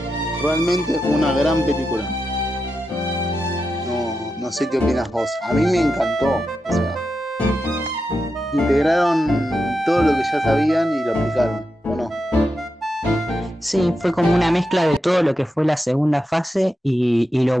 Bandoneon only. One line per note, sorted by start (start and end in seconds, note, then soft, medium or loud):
4.57 4.69 D5 medium
4.69 4.91 C5 medium
4.92 5.03 D5 medium
5.17 5.38 E5 medium
5.41 5.65 F5 medium
5.64 5.70 G5 loud
5.76 5.98 F5 loud
6.00 6.24 E5 loud
6.24 6.45 D5 medium
6.47 6.55 C5 loud
6.65 6.70 E5 medium
6.71 6.94 D5 medium
6.95 7.84 C5 medium
8.35 8.58 D#5 loud
8.59 8.82 F5 loud
8.81 9.02 G5 loud
9.05 9.26 A5 loud
9.28 9.51 F5 loud
9.52 10.63 G5 loud
10.69 11.58 E5 medium
12.10 12.34 E5 medium
12.34 12.45 D5 medium
12.57 12.67 F5 medium
12.82 13.03 A5 loud
13.06 13.29 F5 loud
13.29 13.39 G5 medium
14.00 14.10 F5 medium
14.24 14.47 G5 medium
14.47 14.68 A5 medium
14.70 14.92 A#5 loud
14.93 14.97 A#5 loud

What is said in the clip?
realmente una gran película. No, no sé qué opinas vos. A mí me encantó, o sea, integraron todo lo que ya sabían y lo aplicaron, ¿o no? Sí, fue como una mezcla de todo lo que fue la segunda fase y, lo